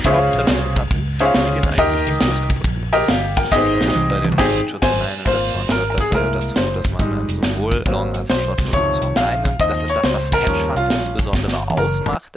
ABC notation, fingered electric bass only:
X:1
M:4/4
L:1/8
Q:"Swing" 1/4=138
K:Ab
V:1 name="Fingered electric bass" clef=bass
D,, B,,, C,,2 D,,2 D,, =D,, | E,, D,, C,,2 B,,,2 G,,,2 | A,,, B,,, C,,2 A,,, z A,,, z | A,,, G,,, A,,,2 C,,2 _G,,, =G,,, |
A,,, F,,, G,,,2 A,,,2 _C,, =C,, | D,, C,, B,,,2 E,,2 D,,2 | E,, C,, B,,,2 G,,,2 _G,,, =G,,, |]